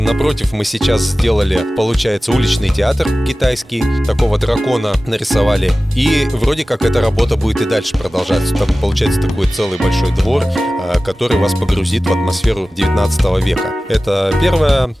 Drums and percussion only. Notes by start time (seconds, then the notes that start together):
0.07 closed hi-hat
0.29 closed hi-hat
0.44 kick, closed hi-hat
0.82 closed hi-hat
1.05 closed hi-hat
1.19 kick, cross-stick, closed hi-hat
1.41 closed hi-hat
1.57 closed hi-hat
1.94 kick, closed hi-hat
2.32 closed hi-hat
2.56 closed hi-hat
2.69 kick, cross-stick, closed hi-hat
2.91 closed hi-hat
3.07 closed hi-hat
3.29 closed hi-hat
3.44 kick, closed hi-hat
3.81 closed hi-hat
4.04 closed hi-hat
4.19 kick, cross-stick, closed hi-hat
4.41 closed hi-hat
4.57 closed hi-hat
4.94 kick, closed hi-hat
5.31 closed hi-hat
5.55 closed hi-hat
5.69 kick, cross-stick, closed hi-hat
5.91 closed hi-hat
6.07 closed hi-hat
6.30 closed hi-hat
6.44 kick, closed hi-hat
6.82 closed hi-hat
7.04 closed hi-hat
7.19 kick, cross-stick, closed hi-hat
7.41 closed hi-hat
7.57 closed hi-hat
7.94 kick, snare
8.17 snare
8.32 snare
8.55 snare
8.69 kick, snare
8.92 mid tom
9.06 floor tom
9.29 floor tom
9.44 kick, crash
9.82 closed hi-hat
10.05 closed hi-hat
10.19 kick, cross-stick, closed hi-hat
10.42 closed hi-hat
10.57 closed hi-hat
10.94 kick, closed hi-hat
11.31 closed hi-hat
11.55 closed hi-hat
11.69 kick, cross-stick, closed hi-hat
11.91 closed hi-hat
12.07 closed hi-hat
12.30 closed hi-hat
12.44 kick, closed hi-hat
12.82 closed hi-hat
13.05 closed hi-hat
13.19 kick, cross-stick, closed hi-hat
13.41 closed hi-hat
13.57 closed hi-hat
13.94 kick, closed hi-hat
14.32 closed hi-hat
14.56 closed hi-hat
14.69 kick, cross-stick, closed hi-hat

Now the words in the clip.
Напротив, мы сейчас сделали, получается, уличный театр китайский. Такого дракона нарисовали. И вроде как эта работа будет и дальше продолжаться. Там получается такой целый большой двор, э, который вас погрузит в атмосферу 19 века. Это первая